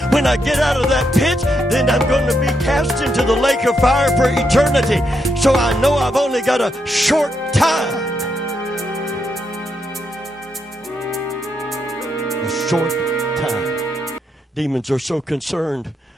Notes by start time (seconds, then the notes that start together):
Already playing: C2 F5
0.12 F4, cajon slap, cabasa
0.25 kick, cabasa
0.42 A#4, cabasa
0.54 F1, open hi-hat, cabasa
0.71 cabasa, low woodblock
0.84 C5, kick, snare, cabasa
1.01 cajon bass, cabasa
1.13 F4, open hi-hat, cabasa
1.31 cabasa
1.43 G1 D5 F5, kick, cabasa
1.59 F4, cabasa, low woodblock
1.71 F5, open hi-hat, cabasa
1.76 D#5
1.89 D2 A#4, cajon slap, cabasa
2.01 D#5, kick, snare, cabasa
2.05 D5
2.19 cabasa
2.30 C5, open hi-hat, cabasa
2.47 cajon slap, cabasa, low woodblock
2.60 F4 C5, kick, cabasa
2.65 A#4
2.77 cabasa
2.89 G#4 F5, cajon slap, open hi-hat, cabasa
3.06 F4, cajon bass, cabasa
3.19 G4, kick, snare, cabasa
3.36 A#4, cabasa, low woodblock
3.48 F5, open hi-hat, cabasa
3.66 cabasa
3.78 G1 C5, kick, cabasa
3.96 cabasa
4.08 F4, open hi-hat, cabasa
4.24 D2, snare, cajon slap, cabasa, low woodblock
4.37 F5, kick, snare, cabasa
4.54 F4, cabasa
4.66 cajon bass, open hi-hat, cabasa
4.83 A#4, cajon slap, cabasa
4.96 kick, cabasa
5.13 cabasa, low woodblock
5.25 G1 F4, open hi-hat, cabasa
5.43 cabasa
5.55 F4, kick, snare, cabasa
5.71 cajon bass, cabasa
5.84 G4, open hi-hat, cabasa
6.01 G4, cabasa, low woodblock
6.13 F3 G#3 C4 G#4 G5, cabasa
6.18 G4
6.31 cabasa
6.43 cabasa
6.60 cabasa
6.72 G#4, cabasa
6.90 cabasa
7.03 cabasa
7.19 cabasa
7.31 C5, cabasa
7.48 cabasa
7.61 A#4 C5, cabasa
7.78 cabasa
7.90 cabasa
8.07 cabasa
8.20 cabasa
8.36 cabasa
8.48 A#4, cabasa
8.53 G#4
8.65 cabasa
8.78 G4, cabasa
8.95 cabasa
9.07 cabasa
9.24 cabasa
9.36 cabasa
9.53 cabasa
9.66 cabasa
9.83 cabasa
9.95 cabasa
10.12 cabasa
10.25 cabasa
10.42 cabasa
10.55 cabasa
10.72 cabasa
10.83 C3 A#3 D4 D#4 G4, cabasa
11.01 cabasa
11.13 cabasa
11.30 cabasa
11.42 G#4, cabasa
11.60 cabasa
11.72 cabasa
11.89 cabasa
12.00 A#4 C5, cabasa
12.18 cabasa
12.31 cabasa
12.48 cabasa
12.60 cabasa
12.78 cabasa
12.90 cabasa
13.07 cabasa
13.19 cabasa
13.36 cabasa
13.49 cabasa
13.66 cabasa
13.78 cabasa
13.95 cabasa
14.07 cabasa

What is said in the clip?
When I get out of that pit, then I'm going to be cast into the lake of fire for eternity. So I know I've only got a short time. A short time. Demons are so concerned